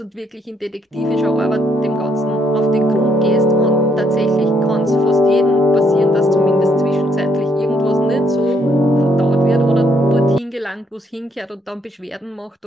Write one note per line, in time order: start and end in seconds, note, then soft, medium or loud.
0.93 4.82 D3 soft
0.93 2.97 A3 soft
0.93 1.92 B3 soft
0.93 1.43 E4 soft
1.41 2.96 F#4 soft
1.90 3.92 A3 soft
2.95 3.92 F#3 soft
2.95 3.93 B4 soft
3.92 4.41 F#3 soft
3.92 4.88 A3 soft
3.92 4.88 A4 soft
4.39 4.90 E3 soft
4.87 8.29 D3 soft
4.87 5.80 D3 soft
4.87 5.81 B3 soft
4.87 8.13 G4 soft
5.79 6.28 E3 soft
5.79 6.73 G3 soft
6.26 6.73 F#3 soft
6.74 7.39 G3 soft
6.74 7.39 B3 soft
7.67 8.15 A3 soft
7.67 8.62 B3 soft
8.14 8.59 G3 soft
8.59 10.38 C#3 soft
8.59 9.54 F#3 soft
8.59 10.38 A#3 soft
8.59 9.08 D4 soft
9.06 10.38 E4 soft
9.53 10.04 E3 soft
10.02 10.38 G3 soft